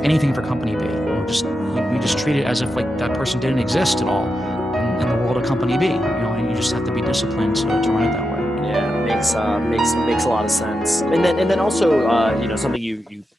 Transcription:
0.00 1.07 G#1 soft
0.00 0.27 D#2 soft
0.00 0.60 G#3 soft
0.00 0.44 B3 soft
0.00 0.44 D#4 soft
0.00 0.74 B4 soft
0.00 1.14 E5 medium
0.07 0.77 D#5 soft
0.27 0.55 D#2 soft
0.44 0.60 B3 soft
0.44 0.60 D#4 soft
0.60 0.87 G#3 soft
0.74 1.04 D#2 soft
0.74 1.09 B4 medium
0.93 1.08 B3 soft
0.93 1.09 D#4 soft
1.07 2.07 G1 soft
1.07 1.75 A#4 medium
1.28 1.54 A#3 soft
1.44 1.59 C#4 soft
1.44 1.59 D#4 soft
1.60 1.87 G2 soft
1.76 2.05 A#3 soft
1.76 2.11 D#5 medium
1.95 2.10 C#4 soft
1.95 2.10 D#4 soft
2.09 3.08 G#1 soft
2.09 2.77 B4 medium
2.28 2.55 G#3 soft
2.45 2.60 B3 soft
2.45 2.60 D#4 soft
2.61 2.88 D#2 soft
2.76 3.05 G#3 soft
2.76 3.10 C#5 medium
2.95 3.10 B3 soft
2.95 3.10 D#4 soft
3.09 5.04 B1 soft
3.09 3.75 D#5 soft
3.26 3.53 F#3 soft
3.44 3.59 B3 soft
3.44 3.59 D#4 soft
3.58 3.85 F#2 soft
3.72 4.01 F#3 soft
3.72 4.07 G#5 medium
3.91 4.21 B3 soft
3.91 4.21 D#4 soft
4.07 4.74 F#5 medium
4.25 4.52 F#2 soft
4.41 4.57 B3 soft
4.41 4.57 D#4 soft
4.58 4.85 F#3 soft
4.73 5.02 F#2 soft
4.73 5.07 D#5 medium
4.92 5.07 B3 soft
4.92 5.07 D#4 soft
5.02 6.00 A#1 soft
5.07 5.73 C#5 medium
5.24 5.51 F#3 soft
5.41 5.56 C#4 soft
5.41 5.56 E4 soft
5.57 5.83 A#2 soft
5.71 5.99 F#3 soft
5.71 6.05 F#5 medium
5.89 6.04 C#4 soft
5.89 6.04 E4 soft
6.03 7.01 B1 soft
6.03 6.70 D#5 medium
6.22 6.48 F#3 soft
6.38 6.53 B3 soft
6.38 6.53 D#4 soft
6.55 6.82 F#2 soft
6.71 6.98 F#3 soft
6.88 7.03 B3 soft
6.88 7.03 D#4 soft
7.02 8.00 C#2 soft
7.02 7.69 C#5 medium
7.21 7.47 E3 soft
7.38 7.52 A#3 soft
7.38 7.52 E4 soft
7.55 7.80 C#3 soft
7.70 7.97 E3 soft
7.70 8.03 F#5 medium
7.85 8.01 A#3 soft
7.85 8.01 E4 soft
8.00 9.09 D2 soft
8.00 8.75 F5 medium
8.20 8.49 G#3 soft
8.38 8.55 B3 soft
8.38 8.55 F4 soft
8.56 8.87 D3 soft
8.74 9.06 G#3 soft
8.74 9.12 D5 medium
8.94 9.11 B3 soft
8.94 9.11 F4 soft
9.10 10.10 D#2 soft
9.10 9.79 G5 medium
9.29 9.45 A#3 soft
9.46 9.62 A#3 soft
9.46 9.62 D#4 soft
9.63 9.90 A#2 soft
9.78 9.95 A#3 soft
9.78 10.13 A#5 medium
9.97 10.12 A#3 soft
9.97 10.12 D#4 soft
10.11 11.15 E2 soft
10.11 10.82 G#5 medium
10.30 10.58 G#3 soft
10.48 10.64 C#4 soft
10.64 10.93 E3 soft
10.81 11.12 G#3 soft
10.81 11.18 G#4 medium
11.01 11.17 C#4 soft
11.16 12.24 E2 soft
11.16 11.89 A#4 medium
11.36 11.65 G#3 soft
11.55 11.71 A#3 soft
11.55 11.71 C#4 soft
11.73 12.02 E3 soft
11.91 12.21 G#3 soft
11.91 12.28 D#5 medium
12.09 12.26 A#3 soft
12.09 12.26 C#4 soft
12.26 12.76 C#2 soft
12.26 12.76 C#5 medium
12.47 12.76 G3 soft
12.66 12.76 A#3 soft
12.66 12.76 D#4 soft

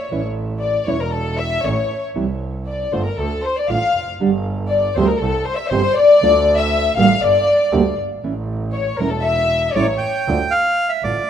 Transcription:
0.00 0.22 C#5 medium
0.11 0.83 A1 medium
0.11 0.20 E3 medium
0.11 0.20 A3 medium
0.11 0.21 C#4 medium
0.11 0.21 E4 medium
0.61 0.85 D5 medium
0.87 1.60 E1 loud
0.87 0.96 E3 medium
0.87 0.96 A3 medium
0.87 0.96 C#4 medium
0.87 0.96 E4 loud
0.87 1.00 C#5 medium
1.01 1.13 A#4 medium
1.12 1.38 A4 medium
1.39 1.64 E5 loud
1.64 1.86 A1 medium
1.64 1.73 E3 medium
1.64 1.73 A3 medium
1.64 1.73 C#4 medium
1.64 1.73 E4 medium
1.64 2.03 C#5 medium
2.15 2.88 C2 medium
2.15 2.24 C3 medium
2.15 2.24 E3 medium
2.15 2.25 G3 medium
2.15 2.25 C4 medium
2.15 2.25 E4 medium
2.68 2.91 D5 medium
2.92 3.14 G1 medium
2.92 3.01 D3 medium
2.92 3.01 A3 medium
2.92 3.02 D4 loud
2.92 3.02 F4 medium
2.92 3.05 C5 medium
3.05 3.17 A#4 medium
3.18 3.39 D2 medium
3.18 3.43 A4 medium
3.44 3.56 C5 medium
3.57 3.69 D5 medium
3.69 3.90 A1 medium
3.69 3.78 D3 medium
3.69 3.78 A3 medium
3.69 3.78 D4 medium
3.69 3.78 F4 medium
3.69 4.07 F5 medium
3.95 4.19 F1 medium
4.20 4.92 G1 loud
4.20 4.29 D3 medium
4.20 4.29 G3 medium
4.20 4.29 D4 medium
4.20 4.29 G4 medium
4.69 4.93 D5 medium
4.95 5.17 D2 loud
4.95 5.05 C3 medium
4.95 5.05 F3 loud
4.95 5.05 G3 medium
4.95 5.05 C4 medium
4.95 5.05 G4 medium
4.95 5.08 C5 medium
5.08 5.21 A#4 medium
5.19 5.42 C2 medium
5.19 5.45 A4 medium
5.45 5.58 C5 medium
5.56 5.70 E5 medium
5.68 5.92 G1 loud
5.68 5.80 C3 medium
5.68 5.80 F3 medium
5.68 5.80 C4 loud
5.68 5.80 G4 loud
5.68 5.95 C5 loud
5.72 5.80 G3 medium
5.95 6.58 D5 loud
6.22 6.93 D2 loud
6.22 6.31 D3 medium
6.22 6.31 A3 loud
6.22 6.31 D4 loud
6.22 6.31 F4 loud
6.58 6.96 E5 loud
6.96 7.17 A1 loud
6.96 7.05 D3 medium
6.96 7.06 G3 loud
6.96 7.06 A#3 medium
6.96 7.06 D4 loud
6.96 7.06 G4 medium
6.96 7.20 F5 loud
7.21 7.43 G1 medium
7.21 7.98 D5 loud
7.72 7.93 D2 medium
7.72 7.81 D3 medium
7.72 7.81 G3 medium
7.72 7.81 A#3 loud
7.72 7.81 D4 medium
7.72 7.81 G4 loud
7.99 8.23 G1 medium
8.23 8.95 A1 medium
8.23 8.32 E3 medium
8.23 8.32 A3 medium
8.23 8.32 C#4 medium
8.23 8.32 E4 medium
8.73 8.97 C#5 medium
8.98 9.72 E1 medium
8.98 9.08 E3 medium
8.98 9.09 A3 medium
8.98 9.09 C#4 medium
8.98 9.09 E4 loud
8.98 9.11 A#4 medium
9.10 9.23 A4 medium
9.21 9.74 E5 loud
9.74 9.97 A1 medium
9.74 9.85 E3 medium
9.74 9.85 A3 medium
9.74 9.85 C#4 medium
9.74 9.85 E4 loud
9.74 10.14 C#5 medium
9.74 9.87 D5 medium
9.98 10.53 G5 medium
10.28 10.49 D2 medium
10.28 10.37 D3 loud
10.28 10.37 A3 loud
10.28 10.37 D4 medium
10.28 10.38 F4 medium
10.51 10.91 F5 loud
10.89 11.03 E5 medium
11.03 11.25 A1 medium
11.03 11.21 D3 medium
11.03 11.21 A3 medium
11.03 11.22 D4 medium
11.03 11.22 F4 medium
11.03 11.29 D5 medium

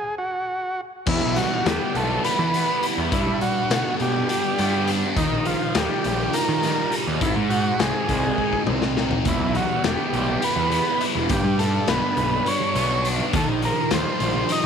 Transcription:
0.00 0.15 G#4 medium
0.18 0.81 F#4 medium
1.06 1.18 E2 medium
1.06 2.53 E2 medium
1.06 1.38 E4 medium
1.06 kick loud
1.06 crash loud
1.22 1.44 B1 medium
1.36 1.95 G3 medium
1.36 1.67 F#4 medium
1.36 snare soft
1.36 closed hi-hat medium
1.66 1.77 E2 medium
1.66 2.52 B3 medium
1.66 1.97 G4 medium
1.66 snare loud
1.66 closed hi-hat medium
1.95 2.17 B1 medium
1.95 3.41 G3 medium
1.95 2.23 A4 loud
1.95 closed hi-hat medium
2.24 2.81 E4 medium
2.24 2.86 B4 loud
2.24 snare soft
2.24 closed hi-hat medium
2.39 2.61 E3 medium
2.53 3.12 B3 medium
2.53 closed hi-hat medium
2.83 3.12 E4 medium
2.83 closed hi-hat medium
2.98 3.09 E2 medium
3.11 4.58 G2 medium
3.11 3.23 G2 medium
3.11 3.40 E4 medium
3.11 kick loud
3.11 closed hi-hat loud
3.27 3.60 G3 medium
3.41 3.98 G3 medium
3.41 3.96 F#4 medium
3.41 closed hi-hat medium
3.70 3.81 B2 loud
3.70 4.56 B3 medium
3.70 snare loud
3.70 closed hi-hat medium
3.99 4.22 B2 medium
3.99 5.16 G3 medium
3.99 4.29 G4 medium
3.99 closed hi-hat medium
4.28 4.86 D4 medium
4.28 4.91 G4 loud
4.28 closed hi-hat medium
4.58 5.03 G2 medium
4.58 5.16 B3 medium
4.58 closed hi-hat medium
4.87 5.16 D4 medium
4.87 closed hi-hat medium
5.16 5.28 D#2 loud
5.16 6.63 D#3 medium
5.16 5.47 D#4 medium
5.16 kick loud
5.16 closed hi-hat loud
5.32 5.54 A#1 medium
5.45 6.03 F3 medium
5.45 5.76 F4 medium
5.45 closed hi-hat medium
5.75 5.87 D#2 medium
5.75 6.62 G3 medium
5.75 6.36 G4 medium
5.75 snare loud
5.75 closed hi-hat medium
6.04 6.27 A#1 medium
6.04 7.21 F3 medium
6.04 closed hi-hat medium
6.33 6.91 D#4 medium
6.33 6.95 A#4 medium
6.33 snare soft
6.33 closed hi-hat loud
6.49 6.71 D#3 medium
6.63 7.22 G3 medium
6.63 snare soft
6.63 closed hi-hat medium
6.92 7.21 D#4 medium
6.92 closed hi-hat medium
7.07 7.18 D#2 medium
7.21 7.32 G#1 loud
7.21 8.67 G#2 medium
7.21 7.35 E4 medium
7.21 kick loud
7.21 closed hi-hat loud
7.36 7.69 G#2 medium
7.50 8.07 G#3 medium
7.50 7.80 F#4 medium
7.50 closed hi-hat medium
7.79 7.91 C2 loud
7.79 8.67 C4 medium
7.79 8.63 G#4 medium
7.79 snare loud
7.79 closed hi-hat medium
8.09 8.31 C2 medium
8.09 9.25 G#3 medium
8.09 kick medium
8.09 closed hi-hat medium
8.38 8.96 D#4 medium
8.38 kick medium
8.53 kick medium
8.67 9.12 C2 medium
8.67 9.26 C4 medium
8.67 mid tom medium
8.82 snare medium
8.97 9.26 D#4 medium
8.97 snare medium
9.11 floor tom medium
9.25 9.37 E1 medium
9.25 10.72 E2 medium
9.25 9.57 E4 medium
9.25 kick loud
9.25 closed hi-hat loud
9.25 high conga medium
9.41 9.63 B1 medium
9.55 10.13 G3 medium
9.55 9.85 F#4 medium
9.55 closed hi-hat medium
9.84 9.95 E1 medium
9.84 10.70 B3 medium
9.84 10.45 G4 medium
9.84 snare loud
9.84 closed hi-hat loud
9.84 low conga medium
10.13 10.35 B1 medium
10.13 11.58 G3 medium
10.13 closed hi-hat medium
10.28 high conga medium
10.28 low conga soft
10.42 10.99 E4 medium
10.42 11.05 B4 medium
10.42 closed hi-hat medium
10.56 10.79 E2 medium
10.56 low conga medium
10.71 11.30 B3 medium
10.71 closed hi-hat medium
11.01 11.30 E4 medium
11.01 closed hi-hat medium
11.15 11.26 E1 medium
11.15 low conga medium
11.29 11.41 G1 loud
11.29 12.75 G2 medium
11.29 11.60 G4 medium
11.29 kick loud
11.29 closed hi-hat loud
11.29 high conga medium
11.44 11.77 G2 loud
11.59 12.16 G3 medium
11.59 11.89 A4 medium
11.59 snare soft
11.59 closed hi-hat medium
11.87 11.99 B1 loud
11.87 12.74 B3 medium
11.87 12.48 B4 medium
11.87 snare loud
11.87 closed hi-hat medium
11.87 low conga medium
12.17 12.39 B1 medium
12.17 13.34 G3 medium
12.17 closed hi-hat medium
12.32 high conga medium
12.32 low conga soft
12.46 13.04 D4 medium
12.46 13.08 C#5 loud
12.46 closed hi-hat medium
12.60 low conga medium
12.75 13.19 B1 medium
12.75 13.34 B3 medium
12.75 closed hi-hat medium
13.05 13.34 D4 medium
13.05 closed hi-hat medium
13.20 low conga medium
13.33 13.44 D#2 medium
13.33 14.66 D#3 medium
13.33 13.48 A4 loud
13.33 kick loud
13.33 closed hi-hat medium
13.33 high conga medium
13.48 13.70 A#1 medium
13.62 14.20 F3 medium
13.62 13.91 A#4 medium
13.62 closed hi-hat medium
13.91 14.03 D#2 medium
13.91 14.66 G3 medium
13.91 14.52 C5 loud
13.91 snare loud
13.91 closed hi-hat loud
13.91 low conga medium
14.20 14.43 A#1 medium
14.20 14.66 F3 medium
14.20 closed hi-hat medium
14.34 high conga medium
14.34 low conga soft
14.49 14.66 D#4 medium
14.49 14.66 D#5 loud
14.49 closed hi-hat medium

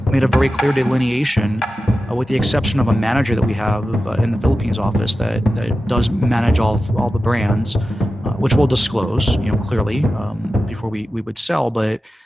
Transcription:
0.07 taiko low-mid loud
0.07 taiko mid loud
0.24 taiko high medium
0.33 taiko rim medium
0.33 taiko loud
0.33 taiko high medium
0.59 taiko rim medium
0.59 taiko rim loud
0.76 taiko high medium
0.86 taiko high medium
1.37 taiko low-mid loud
1.37 taiko mid loud
1.37 taiko high medium
1.62 taiko rim medium
1.63 taiko rim medium
1.78 taiko high medium
1.88 taiko medium
1.88 taiko low-mid loud
1.88 taiko mid loud
1.88 taiko high medium
2.30 taiko high medium
2.39 taiko loud
2.39 taiko low-mid medium
2.39 taiko mid medium
2.39 taiko high medium
2.55 taiko low-mid medium
2.55 taiko mid medium
2.64 taiko low-mid medium
2.64 taiko mid loud
2.64 taiko high medium
2.80 taiko low-mid medium
2.80 taiko mid medium
2.80 taiko high medium
2.90 taiko low-mid loud
2.90 taiko mid loud
2.90 taiko high medium
3.16 taiko low-mid medium
3.16 taiko mid medium
3.31 taiko low-mid medium
3.31 taiko mid medium
3.31 taiko high medium
3.42 taiko low-mid loud
3.42 taiko mid loud
3.42 taiko high medium
3.67 taiko low-mid loud
3.67 taiko mid loud
3.83 taiko high medium
3.93 taiko low-mid loud
3.93 taiko mid loud
3.93 taiko high medium
4.18 taiko low-mid loud
4.18 taiko mid loud
4.35 taiko high medium
4.44 taiko loud
4.44 taiko low-mid medium
4.44 taiko mid medium
4.44 taiko high medium
4.60 taiko low-mid medium
4.60 taiko mid medium
4.70 taiko low-mid medium
4.70 taiko mid medium
4.70 taiko high medium
4.84 taiko low-mid medium
4.84 taiko mid medium
4.84 taiko high medium
4.95 taiko low-mid loud
4.95 taiko mid loud
4.95 taiko high medium
5.21 taiko low-mid medium
5.21 taiko mid medium
5.35 taiko low-mid medium
5.35 taiko mid medium
5.35 taiko high medium
5.46 taiko low-mid loud
5.46 taiko mid loud
5.46 taiko high loud
5.71 taiko low-mid loud
5.71 taiko mid loud
5.87 taiko high medium
5.97 taiko medium
5.97 taiko low-mid loud
5.97 taiko mid loud
5.97 taiko high medium
6.22 taiko low-mid loud
6.22 taiko mid loud
6.37 taiko high medium
6.48 taiko loud
6.48 taiko low-mid medium
6.48 taiko mid medium
6.48 taiko high medium
6.63 taiko low-mid medium
6.63 taiko mid medium
6.74 taiko low-mid medium
6.74 taiko mid loud
6.74 taiko high medium
6.89 taiko low-mid medium
6.89 taiko mid medium
6.89 taiko high soft
6.98 taiko low-mid medium
6.98 taiko mid medium
6.98 taiko high medium
7.14 taiko low-mid medium
7.14 taiko mid medium
7.24 taiko low-mid medium
7.24 taiko mid medium
7.39 taiko low-mid medium
7.39 taiko mid medium
7.39 taiko high medium
7.49 taiko low-mid loud
7.49 taiko mid loud
7.49 taiko high medium
7.75 taiko low-mid loud
7.75 taiko mid loud
7.90 taiko high medium
8.00 taiko low-mid loud
8.00 taiko mid loud
8.00 taiko high medium
8.26 taiko low-mid loud
8.26 taiko mid loud
8.41 taiko high medium
8.51 taiko loud
8.51 taiko low-mid loud
8.51 taiko mid loud
8.51 taiko high medium
8.78 taiko high medium
8.92 taiko high medium
9.03 taiko high medium
9.18 taiko low-mid loud
9.18 taiko mid loud
9.27 taiko loud
9.27 taiko low-mid loud
9.27 taiko mid loud
9.44 taiko high medium
9.53 taiko low-mid loud
9.53 taiko mid loud
9.53 taiko high medium
9.78 taiko low-mid loud
9.78 taiko mid loud
9.94 taiko high medium
10.03 taiko medium
10.03 taiko low-mid loud
10.03 taiko mid loud
10.03 taiko high medium
10.45 taiko high medium
10.54 taiko loud
10.54 taiko low-mid loud
10.54 taiko mid loud
10.54 taiko high medium

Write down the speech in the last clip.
made a very clear delineation uh, with the exception of a manager that we have uh, in the Philippines office that that does manage all all the brands, uh, which we'll disclose, you know, clearly um, before we we would sell. But